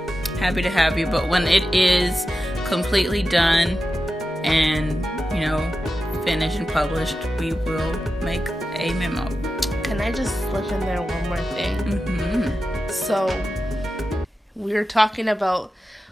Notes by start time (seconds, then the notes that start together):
Already playing: D#3 A#3 C#4 D#4 F#4 G#4 A#4 C#5 D#5
0.08 F#1 C#5, cross-stick, open hi-hat, shaker
0.23 D#5, shaker
0.35 F#1, low conga, shaker
0.50 low bongo, shaker
0.63 A#4, shaker
0.78 G#1, cross-stick, low bongo, shaker
0.90 C#5 D#5, kick, high bongo, shaker
1.05 F#1 D#5 F#5, low bongo, shaker
1.17 C#5, kick, shaker
1.33 D#1 A#4 C#5, cross-stick, high bongo, shaker
1.43 G#1 D#3 G#3 B3 D#4 F#4, kick, cross-stick, low conga, shaker
1.48 B4
1.60 G#4, shaker
1.73 G#4, low bongo, low conga, shaker
1.87 G#1 D#3 B3 G#4, cross-stick, shaker
2.00 B4 F#5, high bongo, shaker
2.15 shaker
2.28 F#1 D#3 B3 G#4 C#5 D#5, kick, cross-stick, open hi-hat, shaker
2.43 C#5 D#5, shaker
2.55 D#3 B3 F#4 D#5, low conga, shaker
2.70 low bongo, shaker
2.83 B1 B4, shaker
2.98 cross-stick, low bongo, shaker
3.10 G#1, kick, high bongo, shaker
3.26 C#5, low bongo, shaker
3.36 D#1 D#3 A#3 C#4 D#4 F#4 C#5 D#5, kick, shaker
3.41 C#5
3.53 cross-stick, high bongo, shaker
3.65 D#1 C#5, kick, cross-stick, low conga, shaker
3.81 G#4, shaker
3.93 G#4, low bongo, low conga, shaker
4.08 D#5, cross-stick, shaker
4.20 A#4, high bongo, shaker
4.36 shaker
4.48 F#1 C#5, kick, cross-stick, clap, shaker
4.63 D#5, shaker
4.75 F#1, low conga, shaker
4.90 low bongo, shaker
5.03 A#4 G#5, shaker
5.18 G#1 F#5, cross-stick, low bongo, shaker
5.30 C#5 D#5, kick, high bongo, shaker
5.46 F#1, low bongo, shaker
5.58 C#5, kick, shaker
5.73 D#1, cross-stick, high bongo, shaker
5.83 G#1 D#3 G#3 B3 D#4 F#4, kick, cross-stick, low conga, shaker
5.88 B4
6.01 G#4, shaker
6.13 G#4, low bongo, low conga, shaker
6.28 G#1 D#3 B3 G#4, cross-stick, shaker
6.40 B4 F#5, high bongo, shaker
6.56 shaker
6.68 F#1 D#3 B3 G#4 C#5 D#5, kick, cross-stick, open hi-hat, shaker
6.84 C#5 D#5, shaker
6.95 D#3 B3 F#4 D#5, low conga, shaker
7.10 low bongo, shaker
7.23 B1 B4, shaker
7.38 cross-stick, low bongo, shaker
7.50 G#1, kick, high bongo, shaker
7.66 C#5, low bongo, shaker
7.76 D#1 A#2 D#3 F#3 A#3 C#4 D#4 F#4 C#5 D#5, kick, shaker
7.81 C#5
7.93 cross-stick, high bongo, shaker
8.01 D#5
8.06 D#1 C#5, kick, cross-stick, low conga, shaker
8.21 G#4, shaker
8.34 G#4, low bongo, low conga, shaker
8.48 D#5, cross-stick, shaker
8.60 A#4, high bongo, shaker
8.76 shaker
8.89 F#1 C#5, cross-stick, open hi-hat, shaker
9.04 D#5, shaker
9.16 F#1, low conga, shaker
9.31 low bongo, shaker
9.42 D#3 D#4 F#4 A#4 C#5, shaker
9.59 G#1, cross-stick, low bongo, shaker
9.71 C#5, kick, high bongo, shaker
9.86 F#1, low bongo, shaker
9.98 C#5, kick, shaker
10.14 D#1, cross-stick, high bongo, shaker
10.24 G#1 D#3 G#3 B3 D#4 F#4, kick, cross-stick, low conga, shaker
10.29 B4
10.41 G#4, shaker
10.54 G#4, low bongo, low conga, shaker
10.68 G#1 D#3 B3 G#4, cross-stick, shaker
10.81 B4 F#5, high bongo, shaker
10.96 shaker
11.08 F#1 D#3 B3 G#4 C#5 D#5, kick, cross-stick, open hi-hat, shaker
11.24 C#5 D#5, shaker
11.36 D#3 B3 F#4 D#5, low conga, shaker
11.51 low bongo, shaker
11.64 B1 B4 D#5, shaker
11.79 cross-stick, low bongo, shaker
11.91 G#1 B4, kick, high bongo, shaker
12.06 C#5, low bongo, shaker
12.16 D#1 A#2 D#3 F#3 A#3 C#4 D#4 F#4 D#5, kick, shaker
12.22 C#5
12.34 cross-stick, high bongo, shaker
12.46 D#1 D#5, kick, cross-stick, low conga, shaker
12.62 A#4, shaker
12.74 C#5, low bongo, low conga, shaker
12.88 C#5, cross-stick, shaker
13.00 D#5, high bongo, shaker
13.16 shaker
13.29 F#1 C#5 D#5, kick, cross-stick, clap, shaker
13.44 C#5, high bongo, shaker
13.56 F#1, low conga, shaker
13.71 low bongo, shaker
13.84 A#4, shaker
13.99 G#1, cross-stick, low bongo, shaker
14.10 D#2 D#3 D#4 F#4 G#4 C#5, kick, high bongo, shaker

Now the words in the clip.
happy to have you. But when it is completely done and, you know, finished and published, we will make a memo. can I just slip in there one more thing? hmm So we were talking about